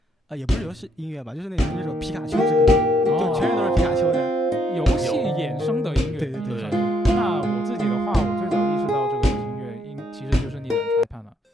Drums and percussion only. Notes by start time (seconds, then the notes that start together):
0.49 kick
1.58 kick
2.68 kick
3.77 kick
4.86 kick
5.96 kick
7.05 kick
8.15 kick
9.23 kick
10.32 kick